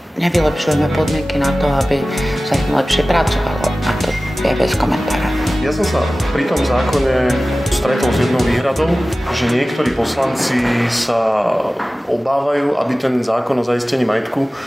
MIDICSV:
0, 0, Header, 1, 7, 480
1, 0, Start_track
1, 0, Tempo, 731707
1, 227, Time_signature, 4, 2, 24, 8
1, 8380, End_track
2, 0, Start_track
2, 0, Title_t, "Soft synth lead"
2, 0, Program_c, 0, 80
2, 227, Note_on_c, 0, 71, 115
2, 707, Note_on_c, 0, 73, 112
2, 717, Note_off_c, 0, 71, 0
2, 1183, Note_off_c, 0, 73, 0
2, 1187, Note_on_c, 0, 69, 114
2, 1908, Note_on_c, 0, 68, 90
2, 1918, Note_off_c, 0, 69, 0
2, 2628, Note_off_c, 0, 68, 0
2, 2866, Note_on_c, 0, 66, 92
2, 3107, Note_on_c, 0, 63, 111
2, 3117, Note_off_c, 0, 66, 0
2, 3825, Note_on_c, 0, 69, 98
2, 3835, Note_off_c, 0, 63, 0
2, 4065, Note_on_c, 0, 71, 121
2, 4075, Note_off_c, 0, 69, 0
2, 4544, Note_on_c, 0, 73, 105
2, 4554, Note_off_c, 0, 71, 0
2, 5025, Note_on_c, 0, 68, 113
2, 5035, Note_off_c, 0, 73, 0
2, 5260, Note_off_c, 0, 68, 0
2, 5264, Note_on_c, 0, 68, 113
2, 5745, Note_on_c, 0, 66, 106
2, 5755, Note_off_c, 0, 68, 0
2, 7426, Note_off_c, 0, 66, 0
2, 8380, End_track
3, 0, Start_track
3, 0, Title_t, "Analog polysynth"
3, 0, Program_c, 1, 90
3, 227, Note_on_c, 1, 66, 105
3, 228, Note_on_c, 1, 54, 93
3, 228, Note_on_c, 1, 57, 84
3, 228, Note_on_c, 1, 61, 85
3, 559, Note_off_c, 1, 54, 0
3, 559, Note_off_c, 1, 57, 0
3, 559, Note_off_c, 1, 61, 0
3, 559, Note_off_c, 1, 66, 0
3, 587, Note_on_c, 1, 54, 95
3, 587, Note_on_c, 1, 57, 84
3, 587, Note_on_c, 1, 61, 83
3, 587, Note_on_c, 1, 69, 104
3, 716, Note_off_c, 1, 54, 0
3, 716, Note_off_c, 1, 57, 0
3, 716, Note_off_c, 1, 69, 0
3, 717, Note_off_c, 1, 61, 0
3, 946, Note_on_c, 1, 54, 88
3, 946, Note_on_c, 1, 57, 81
3, 947, Note_on_c, 1, 61, 83
3, 947, Note_on_c, 1, 69, 99
3, 1076, Note_off_c, 1, 54, 0
3, 1076, Note_off_c, 1, 57, 0
3, 1076, Note_off_c, 1, 61, 0
3, 1076, Note_off_c, 1, 69, 0
3, 1308, Note_on_c, 1, 54, 96
3, 1308, Note_on_c, 1, 57, 86
3, 1308, Note_on_c, 1, 61, 87
3, 1308, Note_on_c, 1, 66, 105
3, 1437, Note_off_c, 1, 54, 0
3, 1437, Note_off_c, 1, 57, 0
3, 1437, Note_off_c, 1, 61, 0
3, 1437, Note_off_c, 1, 66, 0
3, 1667, Note_on_c, 1, 54, 92
3, 1667, Note_on_c, 1, 57, 83
3, 1667, Note_on_c, 1, 61, 82
3, 1667, Note_on_c, 1, 66, 102
3, 1797, Note_off_c, 1, 54, 0
3, 1797, Note_off_c, 1, 57, 0
3, 1797, Note_off_c, 1, 61, 0
3, 1797, Note_off_c, 1, 66, 0
3, 1908, Note_on_c, 1, 54, 88
3, 1908, Note_on_c, 1, 57, 84
3, 1908, Note_on_c, 1, 61, 81
3, 1908, Note_on_c, 1, 66, 93
3, 2119, Note_off_c, 1, 54, 0
3, 2119, Note_off_c, 1, 57, 0
3, 2119, Note_off_c, 1, 61, 0
3, 2119, Note_off_c, 1, 66, 0
3, 2147, Note_on_c, 1, 56, 94
3, 2147, Note_on_c, 1, 59, 86
3, 2147, Note_on_c, 1, 63, 92
3, 2147, Note_on_c, 1, 66, 106
3, 2478, Note_off_c, 1, 56, 0
3, 2478, Note_off_c, 1, 59, 0
3, 2478, Note_off_c, 1, 63, 0
3, 2478, Note_off_c, 1, 66, 0
3, 2507, Note_on_c, 1, 56, 97
3, 2507, Note_on_c, 1, 59, 85
3, 2508, Note_on_c, 1, 63, 84
3, 2508, Note_on_c, 1, 71, 101
3, 2637, Note_off_c, 1, 56, 0
3, 2637, Note_off_c, 1, 59, 0
3, 2637, Note_off_c, 1, 63, 0
3, 2637, Note_off_c, 1, 71, 0
3, 2868, Note_on_c, 1, 71, 98
3, 2869, Note_on_c, 1, 56, 88
3, 2869, Note_on_c, 1, 59, 82
3, 2869, Note_on_c, 1, 63, 79
3, 2997, Note_off_c, 1, 59, 0
3, 2997, Note_off_c, 1, 63, 0
3, 2997, Note_off_c, 1, 71, 0
3, 2998, Note_off_c, 1, 56, 0
3, 3229, Note_on_c, 1, 56, 96
3, 3229, Note_on_c, 1, 59, 89
3, 3229, Note_on_c, 1, 63, 87
3, 3229, Note_on_c, 1, 66, 107
3, 3357, Note_off_c, 1, 59, 0
3, 3357, Note_off_c, 1, 63, 0
3, 3358, Note_off_c, 1, 56, 0
3, 3358, Note_off_c, 1, 66, 0
3, 3588, Note_on_c, 1, 56, 92
3, 3588, Note_on_c, 1, 59, 85
3, 3588, Note_on_c, 1, 66, 104
3, 3589, Note_on_c, 1, 63, 86
3, 3717, Note_off_c, 1, 56, 0
3, 3717, Note_off_c, 1, 59, 0
3, 3717, Note_off_c, 1, 63, 0
3, 3717, Note_off_c, 1, 66, 0
3, 3828, Note_on_c, 1, 54, 86
3, 3828, Note_on_c, 1, 59, 80
3, 3828, Note_on_c, 1, 63, 80
3, 3828, Note_on_c, 1, 66, 97
3, 4039, Note_off_c, 1, 54, 0
3, 4039, Note_off_c, 1, 59, 0
3, 4039, Note_off_c, 1, 63, 0
3, 4039, Note_off_c, 1, 66, 0
3, 4067, Note_on_c, 1, 56, 100
3, 4067, Note_on_c, 1, 61, 92
3, 4067, Note_on_c, 1, 64, 85
3, 4067, Note_on_c, 1, 68, 102
3, 4398, Note_off_c, 1, 56, 0
3, 4398, Note_off_c, 1, 61, 0
3, 4398, Note_off_c, 1, 64, 0
3, 4398, Note_off_c, 1, 68, 0
3, 4426, Note_on_c, 1, 64, 90
3, 4427, Note_on_c, 1, 56, 94
3, 4427, Note_on_c, 1, 61, 88
3, 4427, Note_on_c, 1, 73, 105
3, 4556, Note_off_c, 1, 56, 0
3, 4556, Note_off_c, 1, 64, 0
3, 4557, Note_off_c, 1, 61, 0
3, 4557, Note_off_c, 1, 73, 0
3, 4787, Note_on_c, 1, 56, 91
3, 4787, Note_on_c, 1, 61, 83
3, 4787, Note_on_c, 1, 73, 101
3, 4788, Note_on_c, 1, 64, 83
3, 4917, Note_off_c, 1, 56, 0
3, 4917, Note_off_c, 1, 61, 0
3, 4917, Note_off_c, 1, 64, 0
3, 4917, Note_off_c, 1, 73, 0
3, 5146, Note_on_c, 1, 61, 88
3, 5147, Note_on_c, 1, 56, 97
3, 5147, Note_on_c, 1, 64, 88
3, 5147, Note_on_c, 1, 68, 104
3, 5276, Note_off_c, 1, 56, 0
3, 5276, Note_off_c, 1, 61, 0
3, 5276, Note_off_c, 1, 64, 0
3, 5276, Note_off_c, 1, 68, 0
3, 5507, Note_on_c, 1, 56, 93
3, 5507, Note_on_c, 1, 61, 84
3, 5507, Note_on_c, 1, 64, 85
3, 5507, Note_on_c, 1, 68, 106
3, 5637, Note_off_c, 1, 56, 0
3, 5637, Note_off_c, 1, 61, 0
3, 5637, Note_off_c, 1, 64, 0
3, 5637, Note_off_c, 1, 68, 0
3, 5747, Note_on_c, 1, 56, 85
3, 5747, Note_on_c, 1, 61, 82
3, 5747, Note_on_c, 1, 64, 82
3, 5747, Note_on_c, 1, 68, 98
3, 5958, Note_off_c, 1, 61, 0
3, 5958, Note_off_c, 1, 64, 0
3, 5959, Note_off_c, 1, 56, 0
3, 5959, Note_off_c, 1, 68, 0
3, 5987, Note_on_c, 1, 54, 99
3, 5987, Note_on_c, 1, 59, 89
3, 5987, Note_on_c, 1, 63, 88
3, 5987, Note_on_c, 1, 66, 102
3, 6318, Note_off_c, 1, 54, 0
3, 6318, Note_off_c, 1, 59, 0
3, 6318, Note_off_c, 1, 63, 0
3, 6318, Note_off_c, 1, 66, 0
3, 6346, Note_on_c, 1, 63, 87
3, 6346, Note_on_c, 1, 69, 103
3, 6347, Note_on_c, 1, 54, 97
3, 6347, Note_on_c, 1, 59, 86
3, 6476, Note_off_c, 1, 54, 0
3, 6476, Note_off_c, 1, 63, 0
3, 6476, Note_off_c, 1, 69, 0
3, 6477, Note_off_c, 1, 59, 0
3, 6708, Note_on_c, 1, 54, 89
3, 6708, Note_on_c, 1, 59, 85
3, 6708, Note_on_c, 1, 63, 85
3, 6708, Note_on_c, 1, 69, 99
3, 6837, Note_off_c, 1, 54, 0
3, 6837, Note_off_c, 1, 59, 0
3, 6837, Note_off_c, 1, 63, 0
3, 6837, Note_off_c, 1, 69, 0
3, 7067, Note_on_c, 1, 54, 103
3, 7067, Note_on_c, 1, 59, 90
3, 7067, Note_on_c, 1, 63, 87
3, 7067, Note_on_c, 1, 66, 105
3, 7196, Note_off_c, 1, 63, 0
3, 7197, Note_off_c, 1, 54, 0
3, 7197, Note_off_c, 1, 59, 0
3, 7197, Note_off_c, 1, 66, 0
3, 7427, Note_on_c, 1, 54, 94
3, 7427, Note_on_c, 1, 59, 84
3, 7427, Note_on_c, 1, 63, 85
3, 7427, Note_on_c, 1, 66, 105
3, 7557, Note_off_c, 1, 54, 0
3, 7557, Note_off_c, 1, 59, 0
3, 7557, Note_off_c, 1, 63, 0
3, 7557, Note_off_c, 1, 66, 0
3, 7667, Note_on_c, 1, 54, 87
3, 7667, Note_on_c, 1, 59, 77
3, 7667, Note_on_c, 1, 63, 82
3, 7667, Note_on_c, 1, 66, 96
3, 7878, Note_off_c, 1, 54, 0
3, 7878, Note_off_c, 1, 59, 0
3, 7878, Note_off_c, 1, 66, 0
3, 7879, Note_off_c, 1, 63, 0
3, 8380, End_track
4, 0, Start_track
4, 0, Title_t, "Overdriven electric guitar"
4, 0, Program_c, 2, 29
4, 228, Note_on_c, 2, 54, 76
4, 288, Note_off_c, 2, 54, 0
4, 468, Note_on_c, 2, 66, 78
4, 528, Note_off_c, 2, 66, 0
4, 589, Note_on_c, 2, 54, 67
4, 648, Note_off_c, 2, 54, 0
4, 707, Note_on_c, 2, 54, 81
4, 767, Note_off_c, 2, 54, 0
4, 947, Note_on_c, 2, 54, 72
4, 983, Note_off_c, 2, 54, 0
4, 1066, Note_on_c, 2, 54, 75
4, 1103, Note_off_c, 2, 54, 0
4, 1186, Note_on_c, 2, 66, 73
4, 1246, Note_off_c, 2, 66, 0
4, 1426, Note_on_c, 2, 61, 68
4, 1487, Note_off_c, 2, 61, 0
4, 1547, Note_on_c, 2, 54, 73
4, 1607, Note_off_c, 2, 54, 0
4, 1667, Note_on_c, 2, 66, 77
4, 1757, Note_off_c, 2, 66, 0
4, 1907, Note_on_c, 2, 54, 69
4, 1943, Note_off_c, 2, 54, 0
4, 2026, Note_on_c, 2, 54, 76
4, 2063, Note_off_c, 2, 54, 0
4, 2147, Note_on_c, 2, 56, 80
4, 2207, Note_off_c, 2, 56, 0
4, 2387, Note_on_c, 2, 68, 75
4, 2447, Note_off_c, 2, 68, 0
4, 2507, Note_on_c, 2, 56, 73
4, 2567, Note_off_c, 2, 56, 0
4, 2627, Note_on_c, 2, 56, 82
4, 2687, Note_off_c, 2, 56, 0
4, 2867, Note_on_c, 2, 56, 74
4, 2903, Note_off_c, 2, 56, 0
4, 2987, Note_on_c, 2, 56, 71
4, 3023, Note_off_c, 2, 56, 0
4, 3105, Note_on_c, 2, 68, 78
4, 3166, Note_off_c, 2, 68, 0
4, 3348, Note_on_c, 2, 63, 69
4, 3407, Note_off_c, 2, 63, 0
4, 3467, Note_on_c, 2, 56, 74
4, 3527, Note_off_c, 2, 56, 0
4, 3588, Note_on_c, 2, 68, 80
4, 3678, Note_off_c, 2, 68, 0
4, 3828, Note_on_c, 2, 56, 74
4, 3864, Note_off_c, 2, 56, 0
4, 3947, Note_on_c, 2, 56, 77
4, 3983, Note_off_c, 2, 56, 0
4, 4068, Note_on_c, 2, 49, 80
4, 4128, Note_off_c, 2, 49, 0
4, 4309, Note_on_c, 2, 61, 72
4, 4368, Note_off_c, 2, 61, 0
4, 4428, Note_on_c, 2, 49, 70
4, 4488, Note_off_c, 2, 49, 0
4, 4548, Note_on_c, 2, 49, 76
4, 4608, Note_off_c, 2, 49, 0
4, 4788, Note_on_c, 2, 49, 75
4, 4824, Note_off_c, 2, 49, 0
4, 4907, Note_on_c, 2, 49, 75
4, 4943, Note_off_c, 2, 49, 0
4, 5026, Note_on_c, 2, 61, 76
4, 5087, Note_off_c, 2, 61, 0
4, 5267, Note_on_c, 2, 56, 78
4, 5327, Note_off_c, 2, 56, 0
4, 5386, Note_on_c, 2, 49, 75
4, 5447, Note_off_c, 2, 49, 0
4, 5507, Note_on_c, 2, 61, 79
4, 5597, Note_off_c, 2, 61, 0
4, 5746, Note_on_c, 2, 49, 74
4, 5783, Note_off_c, 2, 49, 0
4, 5867, Note_on_c, 2, 49, 73
4, 5903, Note_off_c, 2, 49, 0
4, 5987, Note_on_c, 2, 59, 80
4, 6047, Note_off_c, 2, 59, 0
4, 6228, Note_on_c, 2, 71, 79
4, 6288, Note_off_c, 2, 71, 0
4, 6349, Note_on_c, 2, 59, 74
4, 6408, Note_off_c, 2, 59, 0
4, 6468, Note_on_c, 2, 59, 78
4, 6528, Note_off_c, 2, 59, 0
4, 6708, Note_on_c, 2, 59, 75
4, 6744, Note_off_c, 2, 59, 0
4, 6828, Note_on_c, 2, 59, 77
4, 6864, Note_off_c, 2, 59, 0
4, 6947, Note_on_c, 2, 71, 81
4, 7007, Note_off_c, 2, 71, 0
4, 7189, Note_on_c, 2, 66, 71
4, 7248, Note_off_c, 2, 66, 0
4, 7308, Note_on_c, 2, 59, 77
4, 7368, Note_off_c, 2, 59, 0
4, 7427, Note_on_c, 2, 71, 80
4, 7517, Note_off_c, 2, 71, 0
4, 7668, Note_on_c, 2, 59, 78
4, 7704, Note_off_c, 2, 59, 0
4, 7787, Note_on_c, 2, 59, 80
4, 7823, Note_off_c, 2, 59, 0
4, 8380, End_track
5, 0, Start_track
5, 0, Title_t, "Analog synth pad"
5, 0, Program_c, 3, 89
5, 227, Note_on_c, 3, 49, 86
5, 227, Note_on_c, 3, 66, 94
5, 228, Note_on_c, 3, 54, 79
5, 228, Note_on_c, 3, 57, 78
5, 2128, Note_off_c, 3, 49, 0
5, 2128, Note_off_c, 3, 54, 0
5, 2128, Note_off_c, 3, 57, 0
5, 2145, Note_on_c, 3, 51, 89
5, 2146, Note_on_c, 3, 54, 80
5, 2146, Note_on_c, 3, 59, 76
5, 4041, Note_off_c, 3, 66, 0
5, 4047, Note_off_c, 3, 51, 0
5, 4047, Note_off_c, 3, 59, 0
5, 4065, Note_on_c, 3, 52, 82
5, 4065, Note_on_c, 3, 64, 93
5, 4066, Note_on_c, 3, 49, 88
5, 5960, Note_off_c, 3, 54, 0
5, 5967, Note_off_c, 3, 52, 0
5, 5967, Note_off_c, 3, 64, 0
5, 5968, Note_off_c, 3, 49, 0
5, 5986, Note_on_c, 3, 51, 90
5, 5986, Note_on_c, 3, 54, 77
5, 5986, Note_on_c, 3, 59, 80
5, 5987, Note_on_c, 3, 66, 96
5, 7887, Note_off_c, 3, 51, 0
5, 7887, Note_off_c, 3, 59, 0
5, 7888, Note_off_c, 3, 54, 0
5, 7888, Note_off_c, 3, 66, 0
5, 8380, End_track
6, 0, Start_track
6, 0, Title_t, "Analog synth bass"
6, 0, Program_c, 4, 38
6, 227, Note_on_c, 4, 30, 101
6, 334, Note_off_c, 4, 30, 0
6, 467, Note_on_c, 4, 30, 83
6, 681, Note_off_c, 4, 30, 0
6, 707, Note_on_c, 4, 30, 95
6, 921, Note_off_c, 4, 30, 0
6, 948, Note_on_c, 4, 30, 94
6, 1161, Note_off_c, 4, 30, 0
6, 1186, Note_on_c, 4, 30, 97
6, 1294, Note_off_c, 4, 30, 0
6, 1426, Note_on_c, 4, 30, 81
6, 1534, Note_off_c, 4, 30, 0
6, 1666, Note_on_c, 4, 30, 98
6, 1774, Note_off_c, 4, 30, 0
6, 1907, Note_on_c, 4, 30, 101
6, 2121, Note_off_c, 4, 30, 0
6, 2147, Note_on_c, 4, 32, 86
6, 2361, Note_off_c, 4, 32, 0
6, 2386, Note_on_c, 4, 32, 87
6, 2600, Note_off_c, 4, 32, 0
6, 2626, Note_on_c, 4, 32, 94
6, 2840, Note_off_c, 4, 32, 0
6, 2867, Note_on_c, 4, 32, 82
6, 3081, Note_off_c, 4, 32, 0
6, 3107, Note_on_c, 4, 32, 89
6, 3214, Note_off_c, 4, 32, 0
6, 3346, Note_on_c, 4, 32, 76
6, 3560, Note_off_c, 4, 32, 0
6, 3586, Note_on_c, 4, 32, 93
6, 3801, Note_off_c, 4, 32, 0
6, 3826, Note_on_c, 4, 39, 88
6, 4041, Note_off_c, 4, 39, 0
6, 4067, Note_on_c, 4, 37, 98
6, 4174, Note_off_c, 4, 37, 0
6, 4306, Note_on_c, 4, 37, 85
6, 4520, Note_off_c, 4, 37, 0
6, 4546, Note_on_c, 4, 37, 97
6, 4760, Note_off_c, 4, 37, 0
6, 4785, Note_on_c, 4, 37, 104
6, 5000, Note_off_c, 4, 37, 0
6, 5027, Note_on_c, 4, 37, 103
6, 5134, Note_off_c, 4, 37, 0
6, 5266, Note_on_c, 4, 37, 84
6, 5374, Note_off_c, 4, 37, 0
6, 5507, Note_on_c, 4, 37, 97
6, 5614, Note_off_c, 4, 37, 0
6, 5746, Note_on_c, 4, 37, 96
6, 5961, Note_off_c, 4, 37, 0
6, 5986, Note_on_c, 4, 39, 85
6, 6200, Note_off_c, 4, 39, 0
6, 6226, Note_on_c, 4, 39, 96
6, 6440, Note_off_c, 4, 39, 0
6, 6466, Note_on_c, 4, 39, 105
6, 6680, Note_off_c, 4, 39, 0
6, 6706, Note_on_c, 4, 39, 83
6, 6920, Note_off_c, 4, 39, 0
6, 6946, Note_on_c, 4, 27, 104
6, 7160, Note_off_c, 4, 27, 0
6, 7186, Note_on_c, 4, 27, 95
6, 7400, Note_off_c, 4, 27, 0
6, 7426, Note_on_c, 4, 47, 89
6, 7640, Note_off_c, 4, 47, 0
6, 7665, Note_on_c, 4, 47, 108
6, 7880, Note_off_c, 4, 47, 0
6, 8380, End_track
7, 0, Start_track
7, 0, Title_t, "Drums"
7, 227, Note_on_c, 9, 36, 110
7, 227, Note_on_c, 9, 42, 95
7, 292, Note_off_c, 9, 42, 0
7, 293, Note_off_c, 9, 36, 0
7, 468, Note_on_c, 9, 42, 66
7, 533, Note_off_c, 9, 42, 0
7, 707, Note_on_c, 9, 36, 112
7, 707, Note_on_c, 9, 38, 118
7, 707, Note_on_c, 9, 42, 98
7, 772, Note_off_c, 9, 36, 0
7, 773, Note_off_c, 9, 38, 0
7, 773, Note_off_c, 9, 42, 0
7, 947, Note_on_c, 9, 42, 67
7, 1012, Note_off_c, 9, 42, 0
7, 1187, Note_on_c, 9, 36, 111
7, 1187, Note_on_c, 9, 42, 93
7, 1252, Note_off_c, 9, 36, 0
7, 1253, Note_off_c, 9, 42, 0
7, 1427, Note_on_c, 9, 42, 67
7, 1493, Note_off_c, 9, 42, 0
7, 1548, Note_on_c, 9, 38, 36
7, 1613, Note_off_c, 9, 38, 0
7, 1667, Note_on_c, 9, 36, 124
7, 1667, Note_on_c, 9, 38, 111
7, 1667, Note_on_c, 9, 42, 87
7, 1732, Note_off_c, 9, 36, 0
7, 1732, Note_off_c, 9, 38, 0
7, 1732, Note_off_c, 9, 42, 0
7, 1908, Note_on_c, 9, 42, 68
7, 1973, Note_off_c, 9, 42, 0
7, 2146, Note_on_c, 9, 36, 115
7, 2148, Note_on_c, 9, 42, 94
7, 2212, Note_off_c, 9, 36, 0
7, 2214, Note_off_c, 9, 42, 0
7, 2388, Note_on_c, 9, 42, 64
7, 2454, Note_off_c, 9, 42, 0
7, 2508, Note_on_c, 9, 38, 37
7, 2574, Note_off_c, 9, 38, 0
7, 2627, Note_on_c, 9, 36, 125
7, 2627, Note_on_c, 9, 38, 126
7, 2627, Note_on_c, 9, 42, 100
7, 2692, Note_off_c, 9, 36, 0
7, 2693, Note_off_c, 9, 38, 0
7, 2693, Note_off_c, 9, 42, 0
7, 2867, Note_on_c, 9, 42, 70
7, 2933, Note_off_c, 9, 42, 0
7, 3107, Note_on_c, 9, 36, 119
7, 3107, Note_on_c, 9, 42, 90
7, 3172, Note_off_c, 9, 36, 0
7, 3173, Note_off_c, 9, 42, 0
7, 3347, Note_on_c, 9, 42, 70
7, 3413, Note_off_c, 9, 42, 0
7, 3587, Note_on_c, 9, 36, 123
7, 3587, Note_on_c, 9, 38, 118
7, 3587, Note_on_c, 9, 42, 92
7, 3652, Note_off_c, 9, 36, 0
7, 3653, Note_off_c, 9, 38, 0
7, 3653, Note_off_c, 9, 42, 0
7, 3828, Note_on_c, 9, 42, 65
7, 3894, Note_off_c, 9, 42, 0
7, 4067, Note_on_c, 9, 36, 119
7, 4067, Note_on_c, 9, 42, 96
7, 4132, Note_off_c, 9, 36, 0
7, 4133, Note_off_c, 9, 42, 0
7, 4307, Note_on_c, 9, 42, 68
7, 4373, Note_off_c, 9, 42, 0
7, 4547, Note_on_c, 9, 36, 126
7, 4547, Note_on_c, 9, 38, 123
7, 4547, Note_on_c, 9, 42, 93
7, 4612, Note_off_c, 9, 36, 0
7, 4612, Note_off_c, 9, 38, 0
7, 4612, Note_off_c, 9, 42, 0
7, 4787, Note_on_c, 9, 42, 67
7, 4853, Note_off_c, 9, 42, 0
7, 5026, Note_on_c, 9, 42, 87
7, 5027, Note_on_c, 9, 36, 122
7, 5092, Note_off_c, 9, 36, 0
7, 5092, Note_off_c, 9, 42, 0
7, 5266, Note_on_c, 9, 42, 66
7, 5332, Note_off_c, 9, 42, 0
7, 5387, Note_on_c, 9, 38, 37
7, 5452, Note_off_c, 9, 38, 0
7, 5506, Note_on_c, 9, 38, 120
7, 5506, Note_on_c, 9, 42, 90
7, 5507, Note_on_c, 9, 36, 122
7, 5572, Note_off_c, 9, 36, 0
7, 5572, Note_off_c, 9, 38, 0
7, 5572, Note_off_c, 9, 42, 0
7, 5747, Note_on_c, 9, 42, 67
7, 5812, Note_off_c, 9, 42, 0
7, 5987, Note_on_c, 9, 36, 119
7, 5987, Note_on_c, 9, 42, 95
7, 6052, Note_off_c, 9, 36, 0
7, 6053, Note_off_c, 9, 42, 0
7, 6227, Note_on_c, 9, 42, 62
7, 6293, Note_off_c, 9, 42, 0
7, 6347, Note_on_c, 9, 38, 37
7, 6413, Note_off_c, 9, 38, 0
7, 6466, Note_on_c, 9, 36, 126
7, 6466, Note_on_c, 9, 38, 117
7, 6466, Note_on_c, 9, 42, 91
7, 6532, Note_off_c, 9, 36, 0
7, 6532, Note_off_c, 9, 38, 0
7, 6532, Note_off_c, 9, 42, 0
7, 6707, Note_on_c, 9, 42, 70
7, 6773, Note_off_c, 9, 42, 0
7, 6946, Note_on_c, 9, 36, 114
7, 6946, Note_on_c, 9, 42, 89
7, 7012, Note_off_c, 9, 36, 0
7, 7012, Note_off_c, 9, 42, 0
7, 7187, Note_on_c, 9, 42, 65
7, 7253, Note_off_c, 9, 42, 0
7, 7426, Note_on_c, 9, 36, 127
7, 7427, Note_on_c, 9, 38, 116
7, 7427, Note_on_c, 9, 42, 87
7, 7492, Note_off_c, 9, 36, 0
7, 7492, Note_off_c, 9, 38, 0
7, 7492, Note_off_c, 9, 42, 0
7, 7667, Note_on_c, 9, 42, 62
7, 7733, Note_off_c, 9, 42, 0
7, 8380, End_track
0, 0, End_of_file